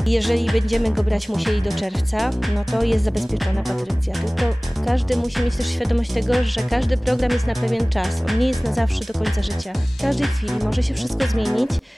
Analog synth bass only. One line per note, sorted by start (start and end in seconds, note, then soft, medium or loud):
0.12 0.22 E2 soft
0.24 0.56 E2 medium
0.73 0.82 E1 medium
0.86 0.94 D2 loud
1.10 1.19 F#2 loud
1.34 1.43 E2 loud
1.46 1.56 F#1 soft
1.59 1.67 F#1 medium
1.70 1.80 E2 medium
1.95 2.04 B1 loud
2.07 2.17 B1 soft
2.19 2.51 B1 medium
2.68 2.77 B2 medium
2.80 3.18 A1 loud
3.16 3.26 B2 loud
3.29 3.38 A1 medium
3.53 3.62 A2 loud
3.65 3.84 B2 loud
3.90 3.99 E2 loud
4.02 4.12 E2 soft
4.14 4.46 E2 medium
4.63 4.72 E1 loud
4.76 4.84 D2 loud
5.00 5.09 F#2 medium
5.12 5.21 E2 medium
5.24 5.34 F#1 soft
5.36 5.62 F#1 loud
5.60 5.79 E2 medium
5.85 5.94 B1 loud
5.97 6.07 B1 soft
6.09 6.41 B1 medium
6.58 6.67 B2 medium
6.71 7.08 A1 loud
7.07 7.16 B2 loud
7.19 7.28 A1 medium
7.43 7.52 A2 loud
7.56 7.74 B2 loud
7.80 7.89 E2 loud
7.93 8.02 E2 soft
8.04 8.36 E2 medium
8.53 8.62 E1 medium
8.65 8.74 D2 loud
8.90 8.99 F#2 loud
9.14 9.23 E2 loud
9.26 9.36 F#1 soft
9.38 9.47 F#1 medium
9.50 9.60 E2 medium
9.75 9.84 B1 loud
9.88 9.97 B1 soft
10.00 10.31 B1 medium
10.48 10.57 B2 medium
10.61 10.98 A1 loud
10.97 11.06 B2 loud
11.10 11.18 A1 medium
11.34 11.43 A2 loud
11.45 11.64 B2 loud
11.70 11.79 E2 loud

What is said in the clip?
Jeżeli będziemy go brać musieli do czerwca, no to jest zabezpieczona Patrycja. Tylko każdy musi mieć też świadomość tego, że każdy program jest na pewien czas. On nie jest na zawsze do końca życia. W każdej chwili może się wszystko zmienić